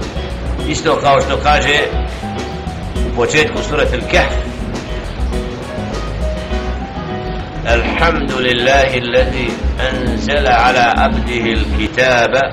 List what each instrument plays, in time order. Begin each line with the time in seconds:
Already playing: reed electric piano B4
0.00 clean electric guitar B3, muted clean electric guitar stroke, snare
0.15 fingered electric bass C#2, clean electric guitar F#4 B4 E5, reed electric piano C#5, snare, closed hi-hat, high conga, low conga
0.30 fingered electric bass A#1, muted clean electric guitar stroke, closed hi-hat
0.45 fingered electric bass B1, clean electric guitar C#4, muted clean electric guitar stroke, kick, closed hi-hat
0.57 fingered electric bass C#2, reed electric piano B3 D#4 E4 F#4, clean electric guitar C#4 F#4 B4 E5, closed hi-hat, muted conga, low conga
0.75 muted clean electric guitar stroke, snare, closed hi-hat
0.86 horn section G#3 F#4 C#5, muted fingered electric bass stroke, muted clean electric guitar stroke, closed hi-hat, high conga
1.04 fingered electric bass C#3, horn section G#3 F#4 B4, clean electric guitar B3 F#4 B4 F#5, closed hi-hat
1.17 fingered electric bass C#2, horn section G#3 F#4 B4, muted clean electric guitar stroke, snare, muted conga, high conga
1.34 muted clean electric guitar stroke, closed hi-hat, muted conga
1.48 clean electric guitar G#3, kick, closed hi-hat, low conga
1.63 clean electric guitar F#3 F#4 B4 E5, snare, closed hi-hat
1.75 horn section E3 D#4 G#4, reed electric piano B3 D#4 E4 F#4 E5, clean electric guitar B3, muted fingered electric bass stroke, closed hi-hat, muted conga
1.93 fingered electric bass E2, clean electric guitar F#4 B4 F#5, muted clean electric guitar stroke, kick, muted conga
2.07 muted clean electric guitar stroke, snare, open hi-hat
2.23 fingered electric bass G#2, clean electric guitar G#3, reed electric piano G5, muted clean electric guitar stroke, closed hi-hat
2.35 clean electric guitar B3 F#4 B4 E5, snare
2.52 closed hi-hat, high conga, low conga
2.65 fingered electric bass E2, reed electric piano F#5, muted clean electric guitar stroke, snare, closed hi-hat
2.82 fingered electric bass F#1, clean electric guitar F#3, muted clean electric guitar stroke, closed hi-hat
2.95 fingered electric bass G#1, clean electric guitar G#3 F#4 B4 D#5, reed electric piano A#3 B3 F#4, kick, closed hi-hat, muted conga, low conga
3.11 muted clean electric guitar stroke, muted conga
3.24 horn section C#4 A#4 C#5, reed electric piano C#5, muted clean electric guitar stroke, muted fingered electric bass stroke, closed hi-hat, high conga
3.40 fingered electric bass G#2, horn section G#3 F#4 B4, clean electric guitar B3 F#4 B4 F#5, closed hi-hat
3.54 fingered electric bass G#1, horn section G#3 F#4 B4, clean electric guitar G#3, reed electric piano D#5, muted clean electric guitar stroke, snare, muted conga, high conga
3.70 reed electric piano C#5, muted clean electric guitar stroke, closed hi-hat
3.84 kick, snare, closed hi-hat, low conga
4.01 clean electric guitar F#3 F#4 B4 D#5, reed electric piano D#5, snare, closed hi-hat
4.12 horn section D#3 B3 G#4, clean electric guitar B3, muted fingered electric bass stroke, muted clean electric guitar stroke, kick, closed hi-hat, muted conga
4.29 fingered electric bass G#1, clean electric guitar F#4 B4 D#5, kick, snare, closed hi-hat, muted conga
4.43 reed electric piano A#3 B3 F#4, muted clean electric guitar stroke, open hi-hat
4.59 fingered electric bass F#1, clean electric guitar G#3, muted clean electric guitar stroke, closed hi-hat
4.73 clean electric guitar B3, muted clean electric guitar stroke, snare, muted conga
4.88 fingered electric bass G#1, clean electric guitar F#4 B4 D#5, snare, closed hi-hat, high conga, low conga
5.02 fingered electric bass E1, muted clean electric guitar stroke, closed hi-hat
5.18 fingered electric bass F#1, clean electric guitar B3, muted clean electric guitar stroke, kick, closed hi-hat
5.31 fingered electric bass G#1, clean electric guitar G#3 F#4 B4 D#5, reed electric piano B3 F#4 A#4 B4, closed hi-hat, muted conga, low conga
5.48 muted clean electric guitar stroke, snare, muted conga
5.61 horn section C#4 A#4 C#5, muted fingered electric bass stroke, muted clean electric guitar stroke, closed hi-hat, high conga
5.69 reed electric piano D#5
5.77 fingered electric bass G#2, horn section G#3 F#4 B4, clean electric guitar G#3 F#4 B4 F#5, reed electric piano C#5, closed hi-hat
5.90 fingered electric bass G#1, horn section B3 G#4 D#5, muted clean electric guitar stroke, snare, high conga
6.07 muted clean electric guitar stroke, closed hi-hat, muted conga
6.20 clean electric guitar F#3, reed electric piano D#5, kick, snare, closed hi-hat, low conga
6.36 clean electric guitar F#3 F#4 B4 D#5, snare, closed hi-hat
6.50 clean electric guitar G#3 F#4 B4 D#5, horn section G#3 F#4 B4, reed electric piano A#3 B3 F#4 F#5, muted fingered electric bass stroke, kick, snare, muted conga
6.66 fingered electric bass B1, muted clean electric guitar stroke
6.80 reed electric piano G5, muted clean electric guitar stroke, high tom
6.95 fingered electric bass D#2, clean electric guitar F#3 F#4 B4 D#5, reed electric piano G#5, high tom
7.08 fingered electric bass G#2, clean electric guitar F#3 F#4 B4 D#5, reed electric piano F#5, mid tom
7.25 fingered electric bass G#1, reed electric piano F#5, muted conga, high conga, low conga
7.39 muted clean electric guitar stroke, floor tom
7.55 fingered electric bass E1, clean electric guitar D#3, muted clean electric guitar stroke, floor tom
7.68 fingered electric bass F#1, clean electric guitar F#3 G#4 A#4 E5, kick, crash
7.84 reed electric piano G#3 A#3 C#4 E4, muted clean electric guitar stroke, snare
7.98 muted clean electric guitar stroke, kick, closed hi-hat
8.14 fingered electric bass G#1, clean electric guitar A#3 G#4 A#4 F#5
8.28 clean electric guitar G#3, snare, closed hi-hat
8.45 muted clean electric guitar stroke
8.58 clean electric guitar G#4 A#4 F#5, muted fingered electric bass stroke, snare, closed hi-hat
8.74 fingered electric bass A#1, horn section E3 C#4 A#4, clean electric guitar F#3, muted clean electric guitar stroke, kick, snare
8.88 clean electric guitar A#3, muted clean electric guitar stroke, closed hi-hat
9.04 horn section E3 C#4 A#4, muted clean electric guitar stroke
9.17 fingered electric bass F#1, reed electric piano G#3 A#3 C#4 D#4, clean electric guitar G#4 A#4 F#5, muted clean electric guitar stroke, kick, open hi-hat
9.33 horn section E3 C#4 A#4, clean electric guitar G#3, muted clean electric guitar stroke
9.46 clean electric guitar A#3 G#4 A#4 E5, snare, closed hi-hat
9.63 fingered electric bass C#2, muted clean electric guitar stroke, kick, snare
9.76 fingered electric bass G#1, horn section A#3 G#4 C#5, clean electric guitar G#4 A#4 E5, muted clean electric guitar stroke, closed hi-hat
9.91 fingered electric bass A#1, reed electric piano G#3 A#3 C#4 E4, clean electric guitar C#4, muted clean electric guitar stroke, closed hi-hat
10.05 fingered electric bass B1, reed electric piano G#3 A3 C#4 D#4, clean electric guitar A3 B3 D#4 G#4, kick, closed hi-hat
10.23 muted clean electric guitar stroke
10.36 muted clean electric guitar stroke, kick, closed hi-hat
10.52 fingered electric bass A1, clean electric guitar A3 D#4 G#4
10.65 reed electric piano G#3 A3 C#4 D4, muted clean electric guitar stroke, snare, closed hi-hat
10.73 reed electric piano D#4
10.83 muted clean electric guitar stroke
10.96 clean electric guitar G#3 A3 D#4 A4, muted fingered electric bass stroke, kick, closed hi-hat
11.10 fingered electric bass B1, clean electric guitar F#3, horn section A3 G#4 C#5, muted clean electric guitar stroke, kick, snare
11.26 clean electric guitar A3, muted clean electric guitar stroke, closed hi-hat
11.41 reed electric piano G#3 A3 C#4 D#4, horn section A3 G#4 C#5, clean electric guitar A3 D#4 G#4, muted clean electric guitar stroke
11.55 fingered electric bass C#2, muted clean electric guitar stroke, kick, snare, open hi-hat
11.71 clean electric guitar G#3, horn section A3 G#4 C#5, muted clean electric guitar stroke, kick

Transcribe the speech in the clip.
isto kao što kaže u početku surat al-Kahf الحمد لله الذي أنزل على عبده الكتاب